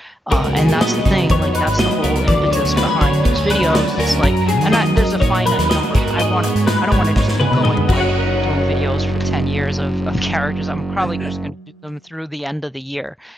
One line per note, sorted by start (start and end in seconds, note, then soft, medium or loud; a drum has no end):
0.31 0.69 C#2 medium
0.31 0.56 C#3 medium
0.31 1.77 F#3 medium
0.31 0.81 B3 medium
0.31 1.04 D#4 medium
0.31 4.25 F#4 medium
0.31 0.56 A#4 medium
0.31 kick loud
0.31 closed hi-hat medium
0.44 closed hi-hat soft
0.56 0.81 G#4 medium
0.56 closed hi-hat medium
0.68 0.99 A#2 medium
0.68 closed hi-hat soft
0.81 1.29 B3 medium
0.81 1.30 D#5 medium
0.81 snare loud
0.81 closed hi-hat medium
0.94 closed hi-hat soft
1.05 1.26 C#3 medium
1.05 1.52 D#4 medium
1.05 kick medium
1.05 closed hi-hat medium
1.18 closed hi-hat soft
1.29 1.60 F2 medium
1.29 2.01 B3 medium
1.29 1.55 C#5 medium
1.29 kick medium
1.29 closed hi-hat medium
1.42 closed hi-hat soft
1.54 2.24 D#4 medium
1.54 1.78 B4 medium
1.54 closed hi-hat medium
1.66 1.87 G#1 medium
1.66 closed hi-hat soft
1.77 2.50 F#3 medium
1.77 2.03 D#5 medium
1.77 snare loud
1.77 closed hi-hat medium
1.91 closed hi-hat soft
2.02 2.24 C#2 medium
2.02 2.74 B3 medium
2.02 2.28 A#4 medium
2.02 closed hi-hat medium
2.16 closed hi-hat soft
2.27 2.58 D2 medium
2.27 4.20 D3 medium
2.27 2.52 D5 medium
2.27 kick medium
2.27 closed hi-hat medium
2.50 3.72 F#3 medium
2.50 2.77 C#5 medium
2.50 closed hi-hat medium
2.64 2.85 D2 medium
2.64 closed hi-hat soft
2.75 2.87 B3 medium
2.75 3.01 B4 medium
2.75 snare loud
2.75 closed hi-hat medium
2.87 3.23 C#4 soft
2.99 3.21 D3 medium
2.99 3.48 D4 medium
2.99 3.50 C#5 medium
2.99 kick medium
2.99 closed hi-hat soft
3.13 closed hi-hat soft
3.24 3.56 D2 medium
3.24 3.36 B3 medium
3.24 kick medium
3.24 closed hi-hat medium
3.36 3.97 C#4 medium
3.36 closed hi-hat soft
3.49 4.20 D4 medium
3.49 3.75 B4 medium
3.49 snare soft
3.49 closed hi-hat medium
3.61 3.82 D2 medium
3.61 closed hi-hat soft
3.73 4.46 F#3 medium
3.73 3.99 D5 medium
3.73 snare loud
3.73 closed hi-hat medium
3.88 closed hi-hat soft
3.97 4.18 D2 medium
3.97 4.20 C#4 medium
3.97 4.22 A#4 medium
3.97 open hi-hat medium
4.12 closed hi-hat soft
4.22 5.93 F#2 medium
4.22 4.59 F#2 medium
4.22 4.48 A#4 medium
4.22 kick medium
4.22 closed hi-hat medium
4.37 closed hi-hat soft
4.46 5.68 F#3 soft
4.46 4.72 G#4 medium
4.46 closed hi-hat medium
4.59 4.90 D#3 medium
4.59 closed hi-hat soft
4.72 5.21 D#4 medium
4.72 5.20 D#5 medium
4.72 snare loud
4.72 closed hi-hat medium
4.86 closed hi-hat soft
4.96 5.17 F#3 medium
4.96 5.45 A#4 medium
4.96 kick medium
4.96 closed hi-hat medium
5.10 closed hi-hat soft
5.20 5.52 A#2 medium
5.20 5.95 D#4 medium
5.20 5.45 C#5 medium
5.20 kick medium
5.20 closed hi-hat medium
5.35 closed hi-hat soft
5.46 5.96 A#4 medium
5.46 5.69 B4 medium
5.46 closed hi-hat medium
5.58 5.78 D#2 medium
5.58 snare soft
5.58 closed hi-hat soft
5.68 5.94 F#3 medium
5.68 5.94 D#5 medium
5.68 snare loud
5.68 closed hi-hat medium
5.83 closed hi-hat soft
5.93 7.86 G#2 medium
5.93 6.15 G#2 medium
5.93 6.18 G#3 medium
5.93 6.43 B3 soft
5.93 6.67 D#4 soft
5.93 7.90 F#4 medium
5.93 6.19 A#4 medium
5.93 kick medium
5.93 closed hi-hat medium
6.08 closed hi-hat soft
6.18 6.49 G#2 medium
6.18 7.40 G#3 medium
6.18 6.43 D#5 medium
6.18 closed hi-hat medium
6.43 6.92 B3 medium
6.43 6.67 C#5 medium
6.43 closed hi-hat medium
6.55 6.75 G#2 medium
6.55 closed hi-hat soft
6.67 7.15 D#4 medium
6.67 6.91 B4 medium
6.67 snare loud
6.67 closed hi-hat medium
6.91 7.12 G#2 medium
6.91 7.64 B3 medium
6.91 7.39 C#5 medium
6.91 kick medium
6.91 closed hi-hat soft
7.04 closed hi-hat soft
7.15 7.46 G#2 medium
7.15 7.86 D#4 medium
7.15 kick medium
7.15 snare soft
7.28 snare soft
7.40 7.86 G#3 medium
7.40 7.63 B4 medium
7.40 high tom medium
7.51 7.72 B2 medium
7.51 high tom medium
7.63 7.89 B3 medium
7.63 7.88 D#5 medium
7.63 mid tom medium
7.77 mid tom medium
7.88 11.45 F#1 medium
7.88 11.48 F#2 medium
7.88 7.92 F#4 medium
7.88 kick medium
7.88 crash medium
7.92 11.53 A#4 medium
7.97 11.58 F#3 medium
7.97 11.53 C#5 medium
7.97 11.56 F#5 medium
8.08 11.68 D#4 medium
8.18 11.78 A#4 medium